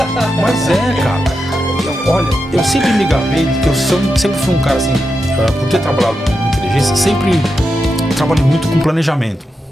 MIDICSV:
0, 0, Header, 1, 7, 480
1, 0, Start_track
1, 0, Key_signature, 0, "major"
1, 0, Tempo, 527704
1, 1144, Time_signature, 4, 2, 24, 8
1, 8037, End_track
2, 0, Start_track
2, 0, Title_t, "Violin section"
2, 0, Program_c, 0, 48
2, 0, Note_on_c, 0, 84, 89
2, 179, Note_off_c, 0, 84, 0
2, 180, Note_on_c, 0, 81, 96
2, 629, Note_off_c, 0, 81, 0
2, 654, Note_on_c, 0, 83, 98
2, 897, Note_on_c, 0, 81, 87
2, 899, Note_off_c, 0, 83, 0
2, 1141, Note_off_c, 0, 81, 0
2, 1147, Note_on_c, 0, 83, 91
2, 1369, Note_off_c, 0, 83, 0
2, 1377, Note_on_c, 0, 84, 97
2, 1604, Note_off_c, 0, 84, 0
2, 1620, Note_on_c, 0, 86, 102
2, 2103, Note_off_c, 0, 86, 0
2, 2103, Note_on_c, 0, 84, 104
2, 2211, Note_off_c, 0, 84, 0
2, 2337, Note_on_c, 0, 79, 102
2, 3025, Note_off_c, 0, 79, 0
2, 3051, Note_on_c, 0, 76, 98
2, 3537, Note_on_c, 0, 74, 93
2, 3538, Note_off_c, 0, 76, 0
2, 4016, Note_on_c, 0, 76, 96
2, 4021, Note_off_c, 0, 74, 0
2, 4254, Note_off_c, 0, 76, 0
2, 4265, Note_on_c, 0, 76, 101
2, 4949, Note_off_c, 0, 76, 0
2, 4991, Note_on_c, 0, 74, 91
2, 5707, Note_off_c, 0, 74, 0
2, 5715, Note_on_c, 0, 79, 88
2, 6208, Note_on_c, 0, 65, 88
2, 6429, Note_off_c, 0, 79, 0
2, 6879, Note_off_c, 0, 65, 0
2, 6915, Note_on_c, 0, 64, 98
2, 7355, Note_off_c, 0, 64, 0
2, 7407, Note_on_c, 0, 62, 85
2, 7634, Note_off_c, 0, 62, 0
2, 7637, Note_on_c, 0, 64, 90
2, 7864, Note_off_c, 0, 64, 0
2, 7875, Note_on_c, 0, 64, 90
2, 8037, Note_off_c, 0, 64, 0
2, 8037, End_track
3, 0, Start_track
3, 0, Title_t, "Upright piano"
3, 0, Program_c, 1, 0
3, 0, Control_c, 1, 64, 127
3, 0, Note_on_c, 1, 45, 60
3, 0, Note_on_c, 1, 60, 70
3, 0, Note_on_c, 1, 64, 63
3, 0, Note_on_c, 1, 69, 67
3, 0, Note_on_c, 1, 76, 85
3, 264, Note_off_c, 1, 60, 0
3, 264, Note_off_c, 1, 64, 0
3, 264, Note_off_c, 1, 69, 0
3, 264, Note_off_c, 1, 76, 0
3, 424, Note_on_c, 1, 60, 68
3, 424, Note_on_c, 1, 64, 57
3, 427, Note_on_c, 1, 69, 61
3, 428, Note_on_c, 1, 76, 76
3, 1027, Note_off_c, 1, 60, 0
3, 1027, Note_off_c, 1, 64, 0
3, 1029, Note_off_c, 1, 69, 0
3, 1029, Note_off_c, 1, 76, 0
3, 1138, Note_on_c, 1, 60, 68
3, 1142, Note_on_c, 1, 67, 61
3, 1142, Note_on_c, 1, 69, 57
3, 1144, Note_on_c, 1, 77, 78
3, 1157, Control_c, 1, 64, 0
3, 1160, Note_off_c, 1, 45, 0
3, 1309, Control_c, 1, 64, 127
3, 1342, Note_off_c, 1, 60, 0
3, 1344, Note_off_c, 1, 67, 0
3, 1344, Note_off_c, 1, 69, 0
3, 1346, Note_off_c, 1, 77, 0
3, 1382, Note_on_c, 1, 67, 65
3, 1383, Note_on_c, 1, 60, 74
3, 1385, Note_on_c, 1, 69, 60
3, 1385, Note_on_c, 1, 77, 72
3, 2188, Note_off_c, 1, 60, 0
3, 2188, Note_off_c, 1, 67, 0
3, 2189, Note_off_c, 1, 69, 0
3, 2190, Note_off_c, 1, 77, 0
3, 2344, Note_on_c, 1, 60, 75
3, 2346, Note_on_c, 1, 69, 65
3, 2348, Note_on_c, 1, 77, 81
3, 2349, Note_on_c, 1, 67, 67
3, 2808, Note_off_c, 1, 60, 0
3, 2811, Note_off_c, 1, 67, 0
3, 2821, Note_on_c, 1, 60, 76
3, 2821, Note_on_c, 1, 74, 83
3, 2822, Note_on_c, 1, 64, 64
3, 2824, Note_on_c, 1, 67, 75
3, 2825, Note_on_c, 1, 48, 59
3, 2826, Note_off_c, 1, 69, 0
3, 2826, Note_off_c, 1, 77, 0
3, 2837, Control_c, 1, 64, 0
3, 3002, Control_c, 1, 64, 127
3, 3225, Note_off_c, 1, 60, 0
3, 3225, Note_off_c, 1, 74, 0
3, 3226, Note_off_c, 1, 64, 0
3, 3227, Note_off_c, 1, 67, 0
3, 3305, Note_on_c, 1, 60, 67
3, 3305, Note_on_c, 1, 74, 84
3, 3306, Note_on_c, 1, 67, 73
3, 3308, Note_on_c, 1, 64, 66
3, 3509, Note_off_c, 1, 48, 0
3, 4109, Note_off_c, 1, 60, 0
3, 4109, Note_off_c, 1, 74, 0
3, 4110, Note_off_c, 1, 67, 0
3, 4111, Note_off_c, 1, 64, 0
3, 4263, Note_on_c, 1, 74, 80
3, 4264, Note_on_c, 1, 60, 67
3, 4266, Note_on_c, 1, 64, 61
3, 4269, Note_on_c, 1, 67, 67
3, 4867, Note_off_c, 1, 60, 0
3, 4867, Note_off_c, 1, 74, 0
3, 4869, Note_off_c, 1, 64, 0
3, 4870, Note_off_c, 1, 67, 0
3, 4980, Note_on_c, 1, 74, 79
3, 4983, Note_on_c, 1, 59, 72
3, 4983, Note_on_c, 1, 67, 65
3, 4984, Note_on_c, 1, 43, 64
3, 4984, Note_on_c, 1, 62, 65
3, 4998, Control_c, 1, 64, 0
3, 5157, Control_c, 1, 64, 127
3, 5184, Note_off_c, 1, 74, 0
3, 5185, Note_off_c, 1, 59, 0
3, 5185, Note_off_c, 1, 62, 0
3, 5185, Note_off_c, 1, 67, 0
3, 5221, Note_on_c, 1, 59, 68
3, 5222, Note_on_c, 1, 67, 65
3, 5224, Note_on_c, 1, 62, 61
3, 5224, Note_on_c, 1, 77, 83
3, 5668, Note_off_c, 1, 43, 0
3, 6026, Note_off_c, 1, 59, 0
3, 6027, Note_off_c, 1, 67, 0
3, 6028, Note_off_c, 1, 62, 0
3, 6028, Note_off_c, 1, 77, 0
3, 6179, Note_on_c, 1, 59, 75
3, 6179, Note_on_c, 1, 62, 59
3, 6182, Note_on_c, 1, 67, 65
3, 6184, Note_on_c, 1, 71, 75
3, 6784, Note_off_c, 1, 59, 0
3, 6784, Note_off_c, 1, 62, 0
3, 6785, Note_off_c, 1, 67, 0
3, 6786, Note_off_c, 1, 71, 0
3, 6898, Note_on_c, 1, 60, 67
3, 6898, Note_on_c, 1, 64, 68
3, 6898, Note_on_c, 1, 69, 79
3, 6900, Note_on_c, 1, 45, 61
3, 6915, Control_c, 1, 64, 0
3, 7076, Control_c, 1, 64, 127
3, 7101, Note_off_c, 1, 60, 0
3, 7101, Note_off_c, 1, 64, 0
3, 7101, Note_off_c, 1, 69, 0
3, 7138, Note_on_c, 1, 60, 76
3, 7141, Note_on_c, 1, 69, 83
3, 7144, Note_on_c, 1, 64, 69
3, 7584, Note_off_c, 1, 45, 0
3, 7943, Note_off_c, 1, 60, 0
3, 7945, Note_off_c, 1, 69, 0
3, 7946, Note_off_c, 1, 64, 0
3, 8037, End_track
4, 0, Start_track
4, 0, Title_t, "Tonewheel organ"
4, 0, Program_c, 2, 16
4, 0, Note_on_c, 2, 57, 71
4, 0, Note_on_c, 2, 60, 65
4, 0, Note_on_c, 2, 64, 74
4, 1126, Note_off_c, 2, 60, 0
4, 1126, Note_off_c, 2, 64, 0
4, 1140, Note_on_c, 2, 55, 70
4, 1144, Note_on_c, 2, 65, 78
4, 2791, Note_off_c, 2, 57, 0
4, 2806, Note_off_c, 2, 55, 0
4, 2808, Note_off_c, 2, 65, 0
4, 2817, Note_on_c, 2, 64, 54
4, 2818, Note_on_c, 2, 48, 57
4, 2819, Note_on_c, 2, 62, 56
4, 2819, Note_on_c, 2, 67, 63
4, 2821, Note_on_c, 2, 60, 53
4, 4959, Note_off_c, 2, 64, 0
4, 4960, Note_off_c, 2, 48, 0
4, 4960, Note_off_c, 2, 67, 0
4, 4961, Note_off_c, 2, 60, 0
4, 4986, Note_on_c, 2, 59, 69
4, 4996, Note_on_c, 2, 67, 84
4, 6864, Note_off_c, 2, 62, 0
4, 6885, Note_off_c, 2, 59, 0
4, 6890, Note_off_c, 2, 67, 0
4, 6899, Note_on_c, 2, 60, 64
4, 6900, Note_on_c, 2, 57, 73
4, 6905, Note_on_c, 2, 64, 73
4, 8037, Note_off_c, 2, 57, 0
4, 8037, Note_off_c, 2, 60, 0
4, 8037, Note_off_c, 2, 64, 0
4, 8037, End_track
5, 0, Start_track
5, 0, Title_t, "French horn section"
5, 0, Program_c, 3, 60
5, 6897, Note_on_c, 3, 48, 77
5, 6899, Note_on_c, 3, 60, 84
5, 7605, Note_off_c, 3, 48, 0
5, 7605, Note_off_c, 3, 60, 0
5, 7867, Note_on_c, 3, 64, 88
5, 7868, Note_on_c, 3, 52, 83
5, 8037, Note_off_c, 3, 52, 0
5, 8037, Note_off_c, 3, 64, 0
5, 8037, End_track
6, 0, Start_track
6, 0, Title_t, "Picked electric bass"
6, 0, Program_c, 4, 34
6, 0, Note_on_c, 4, 33, 86
6, 154, Note_off_c, 4, 33, 0
6, 181, Note_on_c, 4, 33, 96
6, 629, Note_off_c, 4, 33, 0
6, 659, Note_on_c, 4, 31, 86
6, 885, Note_off_c, 4, 31, 0
6, 903, Note_on_c, 4, 31, 89
6, 1127, Note_off_c, 4, 31, 0
6, 1150, Note_on_c, 4, 29, 105
6, 1717, Note_off_c, 4, 29, 0
6, 1866, Note_on_c, 4, 33, 83
6, 2108, Note_off_c, 4, 33, 0
6, 2108, Note_on_c, 4, 29, 101
6, 2791, Note_off_c, 4, 29, 0
6, 2827, Note_on_c, 4, 36, 84
6, 3390, Note_off_c, 4, 36, 0
6, 3424, Note_on_c, 4, 36, 87
6, 3995, Note_off_c, 4, 36, 0
6, 4027, Note_on_c, 4, 36, 104
6, 4472, Note_off_c, 4, 36, 0
6, 4506, Note_on_c, 4, 36, 84
6, 4729, Note_off_c, 4, 36, 0
6, 4749, Note_on_c, 4, 29, 93
6, 4970, Note_off_c, 4, 29, 0
6, 4984, Note_on_c, 4, 31, 98
6, 5554, Note_off_c, 4, 31, 0
6, 5698, Note_on_c, 4, 33, 86
6, 5924, Note_off_c, 4, 33, 0
6, 5937, Note_on_c, 4, 31, 101
6, 6624, Note_off_c, 4, 31, 0
6, 6660, Note_on_c, 4, 31, 69
6, 6885, Note_off_c, 4, 31, 0
6, 6895, Note_on_c, 4, 33, 106
6, 7233, Note_off_c, 4, 33, 0
6, 7255, Note_on_c, 4, 33, 83
6, 7828, Note_off_c, 4, 33, 0
6, 7857, Note_on_c, 4, 33, 104
6, 8037, Note_off_c, 4, 33, 0
6, 8037, End_track
7, 0, Start_track
7, 0, Title_t, "Drums"
7, 66, Note_on_c, 9, 38, 36
7, 157, Note_off_c, 9, 38, 0
7, 187, Note_on_c, 9, 42, 104
7, 278, Note_off_c, 9, 42, 0
7, 429, Note_on_c, 9, 42, 62
7, 520, Note_off_c, 9, 42, 0
7, 668, Note_on_c, 9, 38, 102
7, 668, Note_on_c, 9, 42, 79
7, 759, Note_off_c, 9, 38, 0
7, 759, Note_off_c, 9, 42, 0
7, 909, Note_on_c, 9, 42, 69
7, 1000, Note_off_c, 9, 42, 0
7, 1147, Note_on_c, 9, 36, 112
7, 1151, Note_on_c, 9, 42, 102
7, 1238, Note_off_c, 9, 36, 0
7, 1242, Note_off_c, 9, 42, 0
7, 1383, Note_on_c, 9, 42, 74
7, 1473, Note_off_c, 9, 42, 0
7, 1628, Note_on_c, 9, 38, 114
7, 1632, Note_on_c, 9, 42, 90
7, 1719, Note_off_c, 9, 38, 0
7, 1723, Note_off_c, 9, 42, 0
7, 1747, Note_on_c, 9, 42, 54
7, 1837, Note_off_c, 9, 42, 0
7, 1871, Note_on_c, 9, 42, 95
7, 1962, Note_off_c, 9, 42, 0
7, 2105, Note_on_c, 9, 36, 82
7, 2105, Note_on_c, 9, 42, 101
7, 2196, Note_off_c, 9, 36, 0
7, 2196, Note_off_c, 9, 42, 0
7, 2350, Note_on_c, 9, 42, 72
7, 2441, Note_off_c, 9, 42, 0
7, 2468, Note_on_c, 9, 42, 50
7, 2559, Note_off_c, 9, 42, 0
7, 2581, Note_on_c, 9, 38, 112
7, 2581, Note_on_c, 9, 42, 73
7, 2672, Note_off_c, 9, 38, 0
7, 2672, Note_off_c, 9, 42, 0
7, 2825, Note_on_c, 9, 49, 62
7, 2826, Note_on_c, 9, 36, 97
7, 2916, Note_off_c, 9, 49, 0
7, 2917, Note_off_c, 9, 36, 0
7, 3066, Note_on_c, 9, 42, 98
7, 3157, Note_off_c, 9, 42, 0
7, 3302, Note_on_c, 9, 42, 74
7, 3303, Note_on_c, 9, 36, 86
7, 3393, Note_off_c, 9, 42, 0
7, 3394, Note_off_c, 9, 36, 0
7, 3544, Note_on_c, 9, 38, 110
7, 3548, Note_on_c, 9, 42, 99
7, 3635, Note_off_c, 9, 38, 0
7, 3639, Note_off_c, 9, 42, 0
7, 3666, Note_on_c, 9, 42, 53
7, 3757, Note_off_c, 9, 42, 0
7, 3782, Note_on_c, 9, 36, 107
7, 3787, Note_on_c, 9, 42, 86
7, 3873, Note_off_c, 9, 36, 0
7, 3878, Note_off_c, 9, 42, 0
7, 4021, Note_on_c, 9, 42, 107
7, 4112, Note_off_c, 9, 42, 0
7, 4264, Note_on_c, 9, 42, 76
7, 4355, Note_off_c, 9, 42, 0
7, 4500, Note_on_c, 9, 38, 103
7, 4500, Note_on_c, 9, 42, 76
7, 4591, Note_off_c, 9, 38, 0
7, 4591, Note_off_c, 9, 42, 0
7, 4755, Note_on_c, 9, 42, 64
7, 4846, Note_off_c, 9, 42, 0
7, 4984, Note_on_c, 9, 36, 106
7, 4987, Note_on_c, 9, 42, 105
7, 5075, Note_off_c, 9, 36, 0
7, 5077, Note_off_c, 9, 42, 0
7, 5222, Note_on_c, 9, 42, 72
7, 5313, Note_off_c, 9, 42, 0
7, 5459, Note_on_c, 9, 38, 106
7, 5463, Note_on_c, 9, 42, 91
7, 5550, Note_off_c, 9, 38, 0
7, 5554, Note_off_c, 9, 42, 0
7, 5699, Note_on_c, 9, 36, 104
7, 5704, Note_on_c, 9, 42, 85
7, 5790, Note_off_c, 9, 36, 0
7, 5795, Note_off_c, 9, 42, 0
7, 5938, Note_on_c, 9, 36, 89
7, 5938, Note_on_c, 9, 42, 97
7, 6029, Note_off_c, 9, 36, 0
7, 6029, Note_off_c, 9, 42, 0
7, 6176, Note_on_c, 9, 42, 69
7, 6267, Note_off_c, 9, 42, 0
7, 6413, Note_on_c, 9, 38, 53
7, 6503, Note_off_c, 9, 38, 0
7, 6652, Note_on_c, 9, 38, 76
7, 6743, Note_off_c, 9, 38, 0
7, 6770, Note_on_c, 9, 38, 93
7, 6861, Note_off_c, 9, 38, 0
7, 6890, Note_on_c, 9, 57, 109
7, 6895, Note_on_c, 9, 36, 114
7, 6981, Note_off_c, 9, 57, 0
7, 6986, Note_off_c, 9, 36, 0
7, 7126, Note_on_c, 9, 42, 87
7, 7135, Note_on_c, 9, 36, 94
7, 7217, Note_off_c, 9, 42, 0
7, 7226, Note_off_c, 9, 36, 0
7, 7374, Note_on_c, 9, 38, 111
7, 7377, Note_on_c, 9, 42, 102
7, 7465, Note_off_c, 9, 38, 0
7, 7468, Note_off_c, 9, 42, 0
7, 7612, Note_on_c, 9, 42, 92
7, 7615, Note_on_c, 9, 36, 112
7, 7703, Note_off_c, 9, 42, 0
7, 7706, Note_off_c, 9, 36, 0
7, 7732, Note_on_c, 9, 38, 39
7, 7823, Note_off_c, 9, 38, 0
7, 7847, Note_on_c, 9, 42, 95
7, 7938, Note_off_c, 9, 42, 0
7, 8037, End_track
0, 0, End_of_file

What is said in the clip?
mas é, cara. Eu- olha, eu sempre me gabei de que eu sou, sempre fui um cara assim, eh, por ter trabalhado em inteligência, sempre trabalhei muito com planejamento,